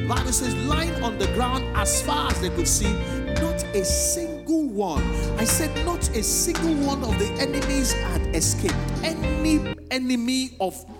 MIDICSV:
0, 0, Header, 1, 5, 480
1, 0, Start_track
1, 0, Key_signature, -2, "minor"
1, 0, Tempo, 532387
1, 637, Time_signature, 4, 2, 24, 8
1, 8776, End_track
2, 0, Start_track
2, 0, Title_t, "Electric slide guitar"
2, 0, Program_c, 0, 29
2, 0, Note_on_c, 0, 69, 92
2, 399, Note_off_c, 0, 69, 0
2, 410, Note_on_c, 0, 69, 87
2, 650, Note_off_c, 0, 69, 0
2, 653, Note_on_c, 0, 70, 88
2, 699, Note_off_c, 0, 70, 0
2, 793, Note_on_c, 0, 72, 90
2, 1128, Note_on_c, 0, 70, 83
2, 1132, Note_off_c, 0, 72, 0
2, 1263, Note_off_c, 0, 70, 0
2, 1274, Note_on_c, 0, 70, 89
2, 1604, Note_on_c, 0, 74, 84
2, 1613, Note_off_c, 0, 70, 0
2, 1748, Note_off_c, 0, 74, 0
2, 1751, Note_on_c, 0, 72, 89
2, 1835, Note_off_c, 0, 72, 0
2, 1844, Note_on_c, 0, 70, 86
2, 2329, Note_off_c, 0, 70, 0
2, 2333, Note_on_c, 0, 69, 76
2, 2396, Note_off_c, 0, 69, 0
2, 2565, Note_on_c, 0, 70, 94
2, 2709, Note_off_c, 0, 70, 0
2, 2711, Note_on_c, 0, 72, 80
2, 2949, Note_off_c, 0, 72, 0
2, 2952, Note_on_c, 0, 74, 92
2, 3278, Note_off_c, 0, 74, 0
2, 3288, Note_on_c, 0, 74, 84
2, 3967, Note_off_c, 0, 74, 0
2, 4488, Note_on_c, 0, 70, 93
2, 4858, Note_on_c, 0, 72, 101
2, 4878, Note_off_c, 0, 70, 0
2, 5194, Note_on_c, 0, 70, 98
2, 5206, Note_off_c, 0, 72, 0
2, 5239, Note_off_c, 0, 70, 0
2, 5341, Note_on_c, 0, 67, 77
2, 6061, Note_off_c, 0, 67, 0
2, 6423, Note_on_c, 0, 70, 98
2, 6794, Note_on_c, 0, 72, 107
2, 6805, Note_off_c, 0, 70, 0
2, 7122, Note_on_c, 0, 70, 100
2, 7133, Note_off_c, 0, 72, 0
2, 7267, Note_on_c, 0, 67, 74
2, 7268, Note_off_c, 0, 70, 0
2, 7948, Note_off_c, 0, 67, 0
2, 8331, Note_on_c, 0, 72, 106
2, 8681, Note_off_c, 0, 72, 0
2, 8708, Note_on_c, 0, 70, 99
2, 8776, Note_off_c, 0, 70, 0
2, 8776, End_track
3, 0, Start_track
3, 0, Title_t, "Steel-string acoustic guitar"
3, 0, Program_c, 1, 25
3, 0, Note_on_c, 1, 60, 34
3, 0, Note_on_c, 1, 65, 41
3, 0, Note_on_c, 1, 69, 44
3, 137, Note_off_c, 1, 60, 0
3, 140, Note_on_c, 1, 57, 59
3, 147, Note_off_c, 1, 65, 0
3, 148, Note_on_c, 1, 60, 65
3, 152, Note_off_c, 1, 69, 0
3, 158, Note_on_c, 1, 65, 65
3, 165, Note_on_c, 1, 69, 68
3, 370, Note_off_c, 1, 69, 0
3, 381, Note_on_c, 1, 69, 54
3, 384, Note_off_c, 1, 65, 0
3, 388, Note_off_c, 1, 57, 0
3, 392, Note_off_c, 1, 60, 0
3, 395, Note_on_c, 1, 65, 47
3, 405, Note_on_c, 1, 60, 46
3, 628, Note_off_c, 1, 60, 0
3, 628, Note_on_c, 1, 46, 74
3, 629, Note_off_c, 1, 69, 0
3, 633, Note_on_c, 1, 50, 64
3, 635, Note_off_c, 1, 65, 0
3, 638, Note_on_c, 1, 53, 74
3, 639, Note_on_c, 1, 60, 69
3, 642, Note_on_c, 1, 62, 79
3, 644, Note_on_c, 1, 70, 74
3, 853, Note_off_c, 1, 70, 0
3, 862, Note_off_c, 1, 62, 0
3, 864, Note_on_c, 1, 70, 51
3, 868, Note_off_c, 1, 60, 0
3, 872, Note_off_c, 1, 46, 0
3, 873, Note_on_c, 1, 62, 50
3, 875, Note_off_c, 1, 50, 0
3, 875, Note_off_c, 1, 53, 0
3, 879, Note_on_c, 1, 60, 48
3, 885, Note_on_c, 1, 53, 45
3, 1094, Note_off_c, 1, 53, 0
3, 1102, Note_off_c, 1, 60, 0
3, 1105, Note_on_c, 1, 53, 59
3, 1109, Note_off_c, 1, 62, 0
3, 1110, Note_off_c, 1, 70, 0
3, 1113, Note_on_c, 1, 60, 63
3, 1120, Note_on_c, 1, 62, 68
3, 1129, Note_on_c, 1, 70, 74
3, 1825, Note_off_c, 1, 70, 0
3, 1828, Note_on_c, 1, 70, 51
3, 1834, Note_off_c, 1, 62, 0
3, 1835, Note_off_c, 1, 60, 0
3, 1838, Note_on_c, 1, 62, 45
3, 1847, Note_on_c, 1, 60, 43
3, 1848, Note_off_c, 1, 53, 0
3, 1852, Note_on_c, 1, 53, 37
3, 2059, Note_off_c, 1, 53, 0
3, 2070, Note_off_c, 1, 60, 0
3, 2070, Note_on_c, 1, 53, 62
3, 2072, Note_off_c, 1, 70, 0
3, 2075, Note_off_c, 1, 62, 0
3, 2081, Note_on_c, 1, 60, 63
3, 2086, Note_on_c, 1, 62, 63
3, 2095, Note_on_c, 1, 70, 65
3, 2297, Note_off_c, 1, 70, 0
3, 2307, Note_on_c, 1, 70, 51
3, 2308, Note_off_c, 1, 62, 0
3, 2313, Note_off_c, 1, 53, 0
3, 2316, Note_off_c, 1, 60, 0
3, 2318, Note_on_c, 1, 62, 52
3, 2327, Note_on_c, 1, 60, 43
3, 2332, Note_on_c, 1, 53, 44
3, 2550, Note_off_c, 1, 60, 0
3, 2552, Note_off_c, 1, 53, 0
3, 2552, Note_off_c, 1, 70, 0
3, 2554, Note_on_c, 1, 46, 60
3, 2557, Note_off_c, 1, 62, 0
3, 2557, Note_on_c, 1, 50, 66
3, 2561, Note_on_c, 1, 60, 70
3, 2563, Note_on_c, 1, 53, 74
3, 2567, Note_on_c, 1, 62, 73
3, 2570, Note_on_c, 1, 70, 90
3, 2777, Note_off_c, 1, 70, 0
3, 2788, Note_off_c, 1, 62, 0
3, 2788, Note_on_c, 1, 70, 52
3, 2794, Note_off_c, 1, 60, 0
3, 2795, Note_off_c, 1, 46, 0
3, 2797, Note_off_c, 1, 50, 0
3, 2799, Note_off_c, 1, 53, 0
3, 2799, Note_on_c, 1, 62, 51
3, 2805, Note_on_c, 1, 60, 50
3, 2814, Note_on_c, 1, 53, 44
3, 3016, Note_off_c, 1, 53, 0
3, 3023, Note_off_c, 1, 60, 0
3, 3027, Note_on_c, 1, 53, 71
3, 3032, Note_off_c, 1, 62, 0
3, 3032, Note_off_c, 1, 70, 0
3, 3034, Note_on_c, 1, 60, 64
3, 3043, Note_on_c, 1, 62, 65
3, 3048, Note_on_c, 1, 70, 71
3, 3515, Note_off_c, 1, 60, 0
3, 3973, Note_off_c, 1, 53, 0
3, 3973, Note_off_c, 1, 62, 0
3, 3973, Note_off_c, 1, 70, 0
3, 4470, Note_on_c, 1, 43, 72
3, 4473, Note_on_c, 1, 50, 64
3, 4478, Note_on_c, 1, 53, 76
3, 4482, Note_on_c, 1, 58, 66
3, 4484, Note_on_c, 1, 67, 69
3, 4485, Note_on_c, 1, 62, 81
3, 4943, Note_off_c, 1, 53, 0
3, 4951, Note_off_c, 1, 58, 0
3, 4953, Note_off_c, 1, 43, 0
3, 4954, Note_on_c, 1, 53, 58
3, 4955, Note_off_c, 1, 50, 0
3, 4961, Note_off_c, 1, 62, 0
3, 4962, Note_on_c, 1, 58, 68
3, 4973, Note_on_c, 1, 62, 60
3, 4974, Note_off_c, 1, 67, 0
3, 4977, Note_on_c, 1, 67, 71
3, 5663, Note_off_c, 1, 67, 0
3, 5664, Note_off_c, 1, 62, 0
3, 5666, Note_on_c, 1, 67, 42
3, 5672, Note_off_c, 1, 58, 0
3, 5675, Note_on_c, 1, 62, 42
3, 5676, Note_off_c, 1, 53, 0
3, 5683, Note_on_c, 1, 58, 38
3, 5690, Note_on_c, 1, 53, 38
3, 5895, Note_off_c, 1, 53, 0
3, 5904, Note_off_c, 1, 58, 0
3, 5905, Note_on_c, 1, 53, 72
3, 5911, Note_off_c, 1, 62, 0
3, 5912, Note_off_c, 1, 67, 0
3, 5915, Note_on_c, 1, 58, 67
3, 5922, Note_on_c, 1, 62, 75
3, 5929, Note_on_c, 1, 67, 82
3, 6137, Note_off_c, 1, 67, 0
3, 6148, Note_off_c, 1, 62, 0
3, 6148, Note_on_c, 1, 67, 61
3, 6151, Note_off_c, 1, 53, 0
3, 6156, Note_off_c, 1, 58, 0
3, 6159, Note_on_c, 1, 62, 54
3, 6167, Note_on_c, 1, 58, 56
3, 6174, Note_on_c, 1, 53, 53
3, 6391, Note_off_c, 1, 53, 0
3, 6393, Note_off_c, 1, 58, 0
3, 6393, Note_off_c, 1, 67, 0
3, 6395, Note_on_c, 1, 43, 71
3, 6396, Note_off_c, 1, 62, 0
3, 6397, Note_on_c, 1, 50, 66
3, 6402, Note_on_c, 1, 53, 74
3, 6404, Note_on_c, 1, 58, 75
3, 6406, Note_on_c, 1, 62, 84
3, 6410, Note_on_c, 1, 67, 86
3, 6866, Note_off_c, 1, 53, 0
3, 6872, Note_off_c, 1, 58, 0
3, 6876, Note_off_c, 1, 43, 0
3, 6876, Note_on_c, 1, 53, 62
3, 6877, Note_off_c, 1, 50, 0
3, 6882, Note_off_c, 1, 62, 0
3, 6883, Note_on_c, 1, 58, 68
3, 6892, Note_on_c, 1, 62, 65
3, 6895, Note_off_c, 1, 67, 0
3, 6899, Note_on_c, 1, 67, 68
3, 7591, Note_off_c, 1, 67, 0
3, 7593, Note_off_c, 1, 62, 0
3, 7594, Note_on_c, 1, 67, 54
3, 7597, Note_off_c, 1, 53, 0
3, 7600, Note_off_c, 1, 58, 0
3, 7604, Note_on_c, 1, 62, 44
3, 7611, Note_on_c, 1, 58, 44
3, 7621, Note_on_c, 1, 53, 37
3, 7816, Note_off_c, 1, 53, 0
3, 7825, Note_off_c, 1, 58, 0
3, 7827, Note_on_c, 1, 53, 61
3, 7834, Note_off_c, 1, 62, 0
3, 7836, Note_off_c, 1, 67, 0
3, 7836, Note_on_c, 1, 58, 77
3, 7845, Note_on_c, 1, 62, 80
3, 7850, Note_on_c, 1, 67, 79
3, 8058, Note_off_c, 1, 67, 0
3, 8068, Note_off_c, 1, 62, 0
3, 8068, Note_on_c, 1, 67, 62
3, 8072, Note_off_c, 1, 53, 0
3, 8074, Note_off_c, 1, 58, 0
3, 8079, Note_on_c, 1, 62, 57
3, 8084, Note_on_c, 1, 58, 52
3, 8093, Note_on_c, 1, 53, 50
3, 8312, Note_on_c, 1, 43, 79
3, 8313, Note_off_c, 1, 67, 0
3, 8317, Note_on_c, 1, 51, 76
3, 8318, Note_off_c, 1, 53, 0
3, 8318, Note_off_c, 1, 62, 0
3, 8320, Note_off_c, 1, 58, 0
3, 8322, Note_on_c, 1, 55, 83
3, 8323, Note_on_c, 1, 60, 78
3, 8325, Note_on_c, 1, 63, 77
3, 8330, Note_on_c, 1, 67, 82
3, 8776, Note_off_c, 1, 43, 0
3, 8776, Note_off_c, 1, 51, 0
3, 8776, Note_off_c, 1, 55, 0
3, 8776, Note_off_c, 1, 60, 0
3, 8776, Note_off_c, 1, 63, 0
3, 8776, Note_off_c, 1, 67, 0
3, 8776, End_track
4, 0, Start_track
4, 0, Title_t, "Upright bass"
4, 0, Program_c, 2, 32
4, 0, Note_on_c, 2, 33, 100
4, 136, Note_off_c, 2, 33, 0
4, 156, Note_on_c, 2, 31, 83
4, 377, Note_off_c, 2, 31, 0
4, 394, Note_on_c, 2, 29, 90
4, 616, Note_off_c, 2, 29, 0
4, 633, Note_on_c, 2, 34, 83
4, 988, Note_off_c, 2, 34, 0
4, 1016, Note_on_c, 2, 33, 72
4, 1106, Note_off_c, 2, 33, 0
4, 1115, Note_on_c, 2, 34, 100
4, 2280, Note_off_c, 2, 34, 0
4, 2315, Note_on_c, 2, 29, 84
4, 2537, Note_off_c, 2, 29, 0
4, 2554, Note_on_c, 2, 34, 92
4, 2908, Note_off_c, 2, 34, 0
4, 2939, Note_on_c, 2, 36, 68
4, 3037, Note_off_c, 2, 36, 0
4, 3037, Note_on_c, 2, 34, 91
4, 3493, Note_off_c, 2, 34, 0
4, 4477, Note_on_c, 2, 31, 106
4, 4830, Note_off_c, 2, 31, 0
4, 4859, Note_on_c, 2, 29, 73
4, 4945, Note_off_c, 2, 29, 0
4, 4950, Note_on_c, 2, 31, 92
4, 6117, Note_off_c, 2, 31, 0
4, 6156, Note_on_c, 2, 38, 84
4, 6377, Note_off_c, 2, 38, 0
4, 6397, Note_on_c, 2, 31, 92
4, 6750, Note_off_c, 2, 31, 0
4, 6781, Note_on_c, 2, 33, 81
4, 6870, Note_off_c, 2, 33, 0
4, 6882, Note_on_c, 2, 31, 99
4, 7564, Note_off_c, 2, 31, 0
4, 7597, Note_on_c, 2, 31, 109
4, 7818, Note_off_c, 2, 31, 0
4, 7842, Note_on_c, 2, 29, 102
4, 8060, Note_off_c, 2, 29, 0
4, 8079, Note_on_c, 2, 38, 91
4, 8299, Note_off_c, 2, 38, 0
4, 8317, Note_on_c, 2, 31, 104
4, 8670, Note_off_c, 2, 31, 0
4, 8706, Note_on_c, 2, 29, 83
4, 8776, Note_off_c, 2, 29, 0
4, 8776, End_track
5, 0, Start_track
5, 0, Title_t, "Drums"
5, 152, Note_on_c, 9, 39, 102
5, 156, Note_on_c, 9, 36, 109
5, 243, Note_off_c, 9, 39, 0
5, 246, Note_off_c, 9, 36, 0
5, 632, Note_on_c, 9, 36, 96
5, 723, Note_off_c, 9, 36, 0
5, 1114, Note_on_c, 9, 36, 112
5, 1115, Note_on_c, 9, 39, 85
5, 1205, Note_off_c, 9, 36, 0
5, 1206, Note_off_c, 9, 39, 0
5, 1595, Note_on_c, 9, 36, 99
5, 1686, Note_off_c, 9, 36, 0
5, 2076, Note_on_c, 9, 39, 113
5, 2078, Note_on_c, 9, 36, 113
5, 2167, Note_off_c, 9, 39, 0
5, 2169, Note_off_c, 9, 36, 0
5, 2555, Note_on_c, 9, 36, 96
5, 2645, Note_off_c, 9, 36, 0
5, 3036, Note_on_c, 9, 36, 111
5, 3037, Note_on_c, 9, 39, 84
5, 3126, Note_off_c, 9, 36, 0
5, 3127, Note_off_c, 9, 39, 0
5, 3514, Note_on_c, 9, 49, 86
5, 3515, Note_on_c, 9, 36, 95
5, 3604, Note_off_c, 9, 49, 0
5, 3605, Note_off_c, 9, 36, 0
5, 4475, Note_on_c, 9, 36, 94
5, 4477, Note_on_c, 9, 49, 87
5, 4565, Note_off_c, 9, 36, 0
5, 4567, Note_off_c, 9, 49, 0
5, 4716, Note_on_c, 9, 54, 60
5, 4806, Note_off_c, 9, 54, 0
5, 4946, Note_on_c, 9, 39, 69
5, 4954, Note_off_c, 9, 39, 0
5, 4954, Note_on_c, 9, 39, 87
5, 5044, Note_off_c, 9, 39, 0
5, 5195, Note_on_c, 9, 54, 71
5, 5285, Note_off_c, 9, 54, 0
5, 5435, Note_on_c, 9, 36, 100
5, 5525, Note_off_c, 9, 36, 0
5, 5674, Note_on_c, 9, 54, 68
5, 5764, Note_off_c, 9, 54, 0
5, 5910, Note_on_c, 9, 39, 106
5, 5915, Note_off_c, 9, 39, 0
5, 5915, Note_on_c, 9, 39, 98
5, 6005, Note_off_c, 9, 39, 0
5, 6154, Note_on_c, 9, 54, 64
5, 6244, Note_off_c, 9, 54, 0
5, 6395, Note_on_c, 9, 36, 99
5, 6485, Note_off_c, 9, 36, 0
5, 6635, Note_on_c, 9, 54, 61
5, 6725, Note_off_c, 9, 54, 0
5, 6869, Note_on_c, 9, 39, 74
5, 6875, Note_off_c, 9, 39, 0
5, 6875, Note_on_c, 9, 39, 91
5, 6965, Note_off_c, 9, 39, 0
5, 7116, Note_on_c, 9, 54, 72
5, 7206, Note_off_c, 9, 54, 0
5, 7357, Note_on_c, 9, 36, 104
5, 7447, Note_off_c, 9, 36, 0
5, 7596, Note_on_c, 9, 54, 67
5, 7686, Note_off_c, 9, 54, 0
5, 7834, Note_on_c, 9, 39, 96
5, 7837, Note_off_c, 9, 39, 0
5, 7837, Note_on_c, 9, 39, 110
5, 7927, Note_off_c, 9, 39, 0
5, 8076, Note_on_c, 9, 54, 55
5, 8167, Note_off_c, 9, 54, 0
5, 8316, Note_on_c, 9, 36, 92
5, 8406, Note_off_c, 9, 36, 0
5, 8558, Note_on_c, 9, 54, 58
5, 8648, Note_off_c, 9, 54, 0
5, 8776, End_track
0, 0, End_of_file